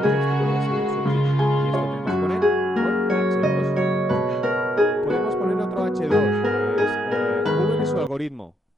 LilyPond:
<<
  \new Staff \with { instrumentName = "Harp" } { \time 6/8 \key fis \major \tempo 4. = 59 gis'2 r4 | fis'8 gis'8 ais'8 cis''8 dis''8 cis''8 | b'8 ais'8 gis'8 fis'4 r8 | gis'8 ais'8 gis'8 ais'8 b'4 | }
  \new Staff \with { instrumentName = "Felt piano" } { \time 6/8 \key fis \major cis8 gis8 fis'8 cis8 <gis gis''>8 <eis' cis''>8 | fis,8 fis8 ais8 fis8 cis8 fis8 | b,8 b8 dis'8 b8 fis8 b8 | gis,8 b8 dis'8 b8 dis8 b8 | }
  \new Staff \with { instrumentName = "String section" } { \clef bass \time 6/8 \key fis \major << { <cis fis'>4. <cis eis'>4. | r2. | r2. | r2. | } \\ { gis2. | r2. | r2. | r2. | } >> }
>>